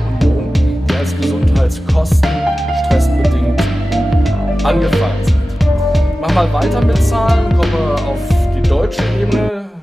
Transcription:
Already playing: upright bass A1, grand piano D#5
0.20 upright bass A#1, grand piano A3 C4 D4, kick, closed hi-hat
0.55 kick, closed hi-hat
0.89 upright bass F2, snare, closed hi-hat
1.22 grand piano A3 C4 D4, closed hi-hat
1.43 kick
1.55 upright bass F2, kick, closed hi-hat
1.89 kick, closed hi-hat
2.12 kick
2.23 upright bass D2, grand piano F5, snare, closed hi-hat
2.47 grand piano G5
2.58 closed hi-hat
2.68 grand piano F5
2.90 upright bass C2, grand piano E3 A#3 D4 E5, kick, closed hi-hat
3.24 grand piano D5, kick, closed hi-hat
3.58 upright bass G1, grand piano E5, snare, closed hi-hat
3.91 grand piano E3 A#3 D4 F5, closed hi-hat
4.12 kick
4.21 grand piano F5
4.25 upright bass G1, grand piano E5, closed hi-hat
4.48 grand piano D5
4.59 closed hi-hat
4.70 grand piano C5
4.82 snare
4.93 upright bass G1, grand piano A#4, snare, closed hi-hat
5.27 kick, closed hi-hat
5.61 upright bass F1, oud D4, kick, closed hi-hat
5.95 oud D#4, kick, closed hi-hat
6.16 muted upright bass stroke
6.28 upright bass G#1, snare, closed hi-hat
6.60 grand piano G3 G#3 A#3 D#4, oud D#4, closed hi-hat
6.82 kick
6.92 upright bass G1, oud F#4 G4, kick, closed hi-hat
7.28 oud F4, kick, closed hi-hat
7.51 kick
7.63 upright bass G1, snare, closed hi-hat
7.97 oud D#4, closed hi-hat
8.30 upright bass F1, oud F4, kick, closed hi-hat
8.64 oud C4, kick, closed hi-hat
8.85 muted upright bass stroke
8.98 upright bass A1, snare, closed hi-hat
9.29 grand piano G3 A3 C4 D#4, closed hi-hat

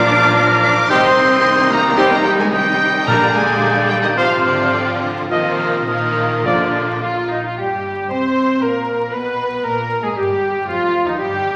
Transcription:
Already playing: double bass section A#1, viola section F3, violin section A#3 D4 D6, cello section D4, oboe A#4, clarinet D5, flute F6
0.61 cello section D4, clarinet D5, violin section D6
0.89 double bass section C2, viola section C3 D#3, violin section G3 D#4 C6, french horn section G3 D#4, cello section C4, trumpet G4, clarinet C5, oboe D#5, flute G6
1.70 cello section A#3, clarinet A#4, violin section A#5
1.97 french horn section G3 D#4, cello section C4, trumpet G4, clarinet C5, oboe D#5, violin section C6, flute G6
2.10 cello section A#3, clarinet A#4, violin section A#5
2.25 cello section G3, clarinet G4, violin section G5
2.39 cello section G#3, clarinet G#4, violin section G#5
2.52 cello section G3, clarinet G4, oboe D#5, violin section G5, flute G6
3.05 double bass section A#1, timpani A#2, viola section D3 G3, french horn section G3 D4, violin section A#3 D4 A#5, cello section A#3, trumpet A#4, clarinet A#4, oboe D5, flute G6
3.34 cello section G#3, clarinet G#4, violin section G#5
3.88 cello section G3, clarinet G4, violin section G5
4.03 cello section D#3, clarinet D#4, violin section D#5
4.16 double bass section G#1, viola section C3 F3, french horn section F3 F4, cello section F3, violin section C4 F4 F5, clarinet F4, trumpet C5, oboe C5, flute F6
4.44 cello section D3, clarinet D4, violin section D5
4.74 viola section D3
5.02 cello section C3, clarinet C4, violin section C5
5.29 double bass section A#1, cello section C3, viola section D#3 F3, french horn section F3 F4, violin section A#3 F4 C5, clarinet C4, trumpet D#5, oboe D#5, flute F6
5.87 cello section A#2, viola section D#3 F3, violin section A#3 F4 A#4, clarinet A#3, oboe D#5, flute F6
6.45 timpani A#2, viola section D3 F3, french horn section F3 F4, violin section A#3 F4, oboe D5, trumpet D5, flute F6
7.01 oboe F4, viola section F4, flute F5
7.31 viola section D#4, oboe D#4, flute D#5
7.44 oboe F4, viola section F4, flute F5
7.58 double bass section G1, cello section G2, french horn section G3, violin section G4, trumpet G4, viola section G4, oboe G4, flute G5
8.10 double bass section C2, cello section C3, french horn section C4, oboe C5, violin section C5, trumpet C5, viola section C5, flute C6
8.61 double bass section A#1, cello section A#2, french horn section A#3, oboe A#4, trumpet A#4, viola section A#4, violin section A#4, flute A#5
9.12 double bass section B1, cello section B2, french horn section B3, viola section B4, violin section B4, trumpet B4, oboe B4, flute B5
9.63 double bass section A#1, cello section A#2, french horn section A#3, oboe A#4, viola section A#4, trumpet A#4, violin section A#4, flute A#5
10.02 cello section G#2, french horn section G#3, trumpet G#4, violin section G#4, oboe G#4, viola section G#4, flute G#5
10.15 double bass section G1, cello section G2, french horn section G3, violin section G4, viola section G4, oboe G4, trumpet G4, flute G5
10.67 double bass section F1, cello section F2, french horn section F3, violin section F4, viola section F4, trumpet F4, oboe F4, flute F5
11.04 cello section D#2, french horn section D#3, violin section D#4, trumpet D#4, oboe D#4, viola section D#4, flute D#5
11.17 double bass section G1, cello section G2, french horn section G3, violin section G4, trumpet G4, oboe G4, viola section G4, flute G5

